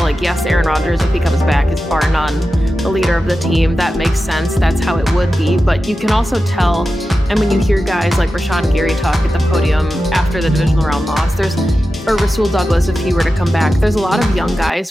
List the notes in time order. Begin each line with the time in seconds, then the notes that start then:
Already playing: G3 A#3 D4 F4 G4 A4 C5 F5
0.13 high conga
0.24 C2 F3, open hi-hat
0.38 closed hi-hat, high conga
0.50 C2 C4 D#4 G4 A#4 D5, kick, closed hi-hat
0.64 closed hi-hat
0.75 A#1, cross-stick, open hi-hat
0.89 kick
0.94 A#4
1.01 kick, clap, closed hi-hat, high conga
1.15 D#2
1.25 D5, open hi-hat, low conga
1.40 C4 D#4 G4 A#4 D5, closed hi-hat, high conga
1.52 kick, closed hi-hat
1.77 open hi-hat
1.91 G1, closed hi-hat
2.02 kick, clap, closed hi-hat
2.16 high conga
2.28 A#1, open hi-hat
2.42 closed hi-hat, high conga
2.53 D2 D3 F3 A3 C4 E4 G4, kick, closed hi-hat
2.67 closed hi-hat
2.73 E5
2.79 C2, cross-stick, open hi-hat
3.04 kick, clap, closed hi-hat, high conga
3.18 F2
3.30 open hi-hat, low conga
3.43 D3 F3 A3 C4 E4 C5, closed hi-hat, high conga
3.55 kick, closed hi-hat
3.80 open hi-hat
3.94 D1, closed hi-hat
4.06 kick, clap, closed hi-hat
4.20 high conga
4.31 C2, open hi-hat
4.45 closed hi-hat, high conga
4.57 D#2 D#3 F#3 A#3 C#4 F4 G#4, kick, closed hi-hat
4.71 closed hi-hat
4.82 C#2 C#5, cross-stick, open hi-hat
4.96 kick
5.07 kick, clap, closed hi-hat, high conga
5.22 F#2
5.33 cross-stick, open hi-hat, low conga
5.47 D#3 F#3 A#3 C#4 F4 F5, closed hi-hat, high conga
5.58 kick, closed hi-hat
5.84 open hi-hat
5.98 closed hi-hat
6.09 kick, clap, closed hi-hat
6.23 high conga
6.35 F#2, open hi-hat
6.48 closed hi-hat, high conga
6.60 G1 G3 A#3 D4 F4 G4 A4, kick, closed hi-hat, tambourine
6.74 closed hi-hat, tambourine
6.86 F1, cross-stick, open hi-hat
7.00 tambourine
7.11 C5, kick, clap, closed hi-hat, tambourine, high conga
7.25 A#1, tambourine
7.36 cross-stick, open hi-hat, low conga
7.50 G3 A#3 D4 F4 A4, closed hi-hat, tambourine, high conga
7.62 kick, closed hi-hat, tambourine
7.77 tambourine
7.87 open hi-hat
8.01 G2, closed hi-hat, tambourine
8.12 kick, clap, closed hi-hat, tambourine
8.27 tambourine, high conga
8.38 C2 F3, open hi-hat
8.52 closed hi-hat, tambourine, high conga
8.63 C2 C4 D#4 G4 A#4 D5, kick, closed hi-hat, tambourine
8.77 closed hi-hat, tambourine
8.89 A#1, cross-stick, open hi-hat
9.03 kick, tambourine
9.09 A#4
9.14 kick, clap, closed hi-hat, tambourine, high conga
9.28 D#2, tambourine
9.40 D5, open hi-hat, low conga
9.54 C4 D#4 G4 A#4 D5, closed hi-hat, tambourine, high conga
9.65 kick, closed hi-hat, tambourine
9.80 tambourine
9.91 open hi-hat
10.04 G1, closed hi-hat, tambourine
10.16 kick, clap, closed hi-hat, tambourine
10.30 tambourine, high conga
10.41 A#1, open hi-hat
10.55 closed hi-hat, tambourine, high conga
10.67 D2 D3 F3 A3 C4 E4 G4, kick, closed hi-hat, tambourine
10.81 closed hi-hat, tambourine
10.92 C2, cross-stick, open hi-hat
11.07 tambourine
11.17 kick, clap, closed hi-hat, tambourine, high conga
11.32 F2, tambourine
11.39 C5
11.43 cross-stick, open hi-hat, low conga
11.57 D3 F3 A3 C4 E4 E5, closed hi-hat, tambourine, high conga
11.69 kick, closed hi-hat, tambourine
11.83 tambourine
11.94 open hi-hat
12.08 D1, closed hi-hat, tambourine
12.19 kick, clap, closed hi-hat, tambourine
12.33 tambourine, high conga
12.45 C2, open hi-hat
12.59 closed hi-hat, tambourine, high conga
12.70 D#2 D#3 F#3 A#3 C#4 F4 G#4, kick, closed hi-hat, tambourine
12.84 closed hi-hat, tambourine
12.96 C#2, cross-stick, open hi-hat
13.10 kick, tambourine
13.21 kick, clap, closed hi-hat, tambourine, high conga
13.35 F#2, tambourine
13.41 C#5
13.46 open hi-hat, low conga
13.60 D#3 F#3 A#3 C#4 F4 F5, closed hi-hat, tambourine, high conga
13.72 kick, closed hi-hat, tambourine
13.87 tambourine
13.97 open hi-hat
14.11 D#3 F#3 A#3 C#4 G#4, closed hi-hat, tambourine
14.22 kick, clap, closed hi-hat, tambourine
14.36 tambourine, high conga
14.48 D#1, open hi-hat
14.62 C#2, closed hi-hat, tambourine, high conga